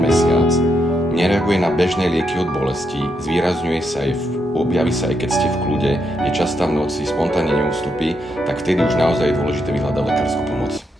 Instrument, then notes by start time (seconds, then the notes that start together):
grand piano
Already playing: B2 C#4 D4 E4 G#4 F#5 G#5 E6
0.09 E1 E2 G#4
0.37 B2
0.64 G#4
0.89 D5
1.17 F#5
1.41 B5
1.66 F#4 G#5
1.93 D6
2.20 G#5 G#6 D7
2.48 D6
2.75 G#5
3.01 D6
3.28 G#5
3.54 F#5
3.82 G#4
4.07 B2
4.35 G#4
4.61 B2
4.86 B1
5.31 F#2 D5 G#5
5.75 A3
6.19 D4 D5 F#5
6.64 F#4
7.06 B4 D5
7.29 A4 C#5
7.50 F#4 A4 B4
7.94 B4
8.36 D4 B4 D5
8.78 B1 B4 E5
9.24 F#2
9.68 A3
10.08 D4 D5 F#5
10.52 E4